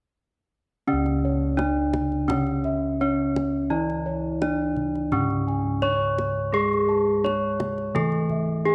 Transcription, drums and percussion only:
1.06 kendang slap
1.59 kendang slap, kendang high
1.94 kendang slap, kendang high, kendang low
2.12 kendang slap
2.30 kendang slap, kendang high, kendang low
2.47 kendang slap
2.64 kendang slap, kendang low
3.36 kendang slap, kendang high, kendang low
3.90 kendang slap
4.42 kendang slap, kendang high
4.76 kendang slap, kendang low
4.95 kendang slap
5.12 kendang slap, kendang low
5.30 kendang slap
5.48 kendang slap
5.83 kendang low
6.18 kendang slap, kendang high
6.73 kendang slap
7.26 kendang slap, kendang high
7.60 kendang slap, kendang high, kendang low
7.78 kendang slap
7.96 kendang slap, kendang high, kendang low
8.12 kendang slap
8.29 kendang slap, kendang low

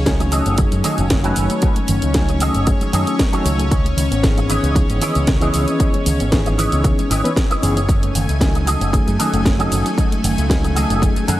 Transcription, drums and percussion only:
0.06 kick, snare, closed hi-hat, shaker
0.20 closed hi-hat, shaker
0.32 open hi-hat, shaker
0.46 closed hi-hat, shaker
0.58 kick, closed hi-hat, shaker
0.72 closed hi-hat, shaker
0.84 open hi-hat, shaker
0.98 closed hi-hat, shaker
1.10 kick, snare, closed hi-hat, shaker
1.24 closed hi-hat, shaker
1.36 open hi-hat, shaker
1.50 closed hi-hat, shaker
1.62 kick, closed hi-hat, shaker
1.76 closed hi-hat
1.88 open hi-hat, shaker
2.02 closed hi-hat, shaker
2.14 kick, snare, closed hi-hat, shaker
2.29 closed hi-hat, shaker
2.40 open hi-hat, shaker
2.55 closed hi-hat, shaker
2.67 kick, closed hi-hat, shaker
2.81 closed hi-hat, shaker
2.93 open hi-hat, shaker
3.07 closed hi-hat, shaker
3.19 kick, snare, closed hi-hat, shaker
3.33 closed hi-hat, shaker
3.46 open hi-hat, shaker
3.60 closed hi-hat, shaker
3.71 kick, closed hi-hat, shaker
3.86 closed hi-hat
3.98 open hi-hat, shaker
4.12 closed hi-hat, shaker
4.23 kick, snare, closed hi-hat, shaker
4.38 closed hi-hat, shaker
4.50 open hi-hat, shaker
4.64 closed hi-hat, shaker
4.76 kick, closed hi-hat, shaker
4.90 closed hi-hat, shaker
5.01 open hi-hat, shaker
5.15 closed hi-hat, shaker
5.27 kick, snare, closed hi-hat, shaker
5.41 closed hi-hat, shaker
5.54 open hi-hat, shaker
5.68 closed hi-hat, shaker
5.80 kick, closed hi-hat, shaker
5.94 closed hi-hat
6.06 open hi-hat, shaker
6.20 closed hi-hat, shaker
6.32 kick, snare, closed hi-hat, shaker
6.46 closed hi-hat, shaker
6.59 open hi-hat, shaker
6.72 closed hi-hat, shaker
6.84 kick, closed hi-hat, shaker
6.99 closed hi-hat, shaker
7.11 open hi-hat, shaker
7.25 closed hi-hat, shaker
7.36 kick, snare, closed hi-hat, shaker
7.51 closed hi-hat, shaker
7.63 open hi-hat, shaker
7.77 closed hi-hat, shaker
7.89 kick, closed hi-hat, shaker
8.03 closed hi-hat
8.15 open hi-hat, shaker
8.29 closed hi-hat, shaker
8.41 kick, snare, closed hi-hat, shaker
8.55 closed hi-hat, shaker
8.67 open hi-hat, shaker
8.81 closed hi-hat, shaker
8.93 kick, closed hi-hat, shaker
9.08 closed hi-hat, shaker
9.20 open hi-hat, shaker
9.34 closed hi-hat, shaker
9.45 kick, snare, closed hi-hat, shaker
9.60 closed hi-hat, shaker
9.72 open hi-hat, shaker
9.86 closed hi-hat, shaker
9.98 kick, closed hi-hat, shaker
10.12 closed hi-hat
10.24 open hi-hat, shaker
10.38 closed hi-hat, shaker
10.50 kick, snare, closed hi-hat, shaker
10.64 closed hi-hat, shaker
10.77 open hi-hat, shaker
10.90 closed hi-hat, shaker
11.02 kick, closed hi-hat, shaker
11.16 closed hi-hat, shaker
11.28 open hi-hat, shaker

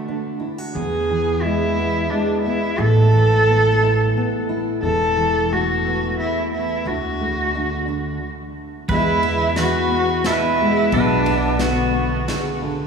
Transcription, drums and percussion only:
8.88 kick, ride
9.23 ride
9.56 snare, ride
10.24 snare, ride
10.92 kick, ride
11.26 ride
11.59 snare, ride
12.28 snare, ride

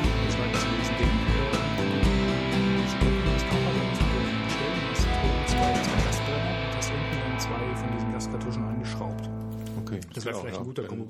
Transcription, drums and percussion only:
0.04 kick, open hi-hat
0.29 open hi-hat
0.54 cross-stick, open hi-hat
0.79 open hi-hat
1.03 kick, open hi-hat
1.28 kick, open hi-hat
1.53 cross-stick, open hi-hat
1.78 open hi-hat
2.03 kick, open hi-hat
2.28 open hi-hat
2.53 open hi-hat
2.77 open hi-hat
3.01 kick, open hi-hat
3.26 kick, open hi-hat
3.51 open hi-hat
3.76 open hi-hat
4.01 kick, open hi-hat
4.26 open hi-hat
4.50 open hi-hat
4.74 open hi-hat
4.99 kick, open hi-hat
5.24 kick, open hi-hat
5.49 kick
5.62 snare
5.74 snare
5.87 snare
5.98 kick, snare

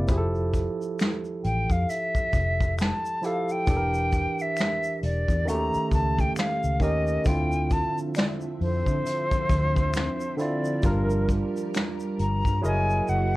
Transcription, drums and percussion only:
0.08 kick, closed hi-hat, shaker
0.35 shaker
0.54 kick, closed hi-hat, shaker
0.82 shaker
0.99 finger snap, snare, closed hi-hat, shaker
1.03 finger snap
1.25 shaker
1.44 closed hi-hat
1.70 kick, closed hi-hat, shaker
1.90 closed hi-hat, shaker
2.15 kick, shaker
2.33 kick, closed hi-hat, shaker
2.60 kick, shaker
2.78 finger snap, snare, closed hi-hat, shaker
2.82 finger snap
3.05 shaker
3.23 closed hi-hat, shaker
3.49 shaker
3.67 kick, closed hi-hat, shaker
3.94 shaker
4.12 kick, closed hi-hat, shaker
4.39 shaker
4.57 finger snap, snare, closed hi-hat, shaker
4.61 finger snap
4.83 shaker
5.03 closed hi-hat
5.28 kick, closed hi-hat, shaker
5.48 closed hi-hat, shaker
5.74 shaker
5.91 kick, closed hi-hat, shaker
6.19 kick, closed hi-hat, shaker
6.36 finger snap, snare, closed hi-hat, shaker
6.40 finger snap
6.64 shaker
6.80 kick, closed hi-hat, shaker
7.07 shaker
7.25 kick, closed hi-hat, shaker
7.52 shaker
7.70 kick, closed hi-hat, shaker
7.98 shaker
8.15 finger snap, snare, closed hi-hat, shaker
8.19 finger snap
8.41 shaker
8.61 open hi-hat
8.86 kick, closed hi-hat, shaker
9.06 closed hi-hat, shaker
9.31 kick, shaker
9.49 kick, closed hi-hat, shaker
9.77 kick, shaker
9.94 finger snap, snare, closed hi-hat, shaker
9.98 finger snap
10.21 shaker
10.39 closed hi-hat, shaker
10.65 shaker
10.83 kick, closed hi-hat, shaker
11.10 shaker
11.29 kick, closed hi-hat, shaker
11.57 shaker
11.74 finger snap, snare, closed hi-hat, shaker
11.77 finger snap
12.00 shaker
12.19 closed hi-hat
12.45 kick, closed hi-hat, shaker
12.64 shaker
12.90 shaker
13.08 shaker

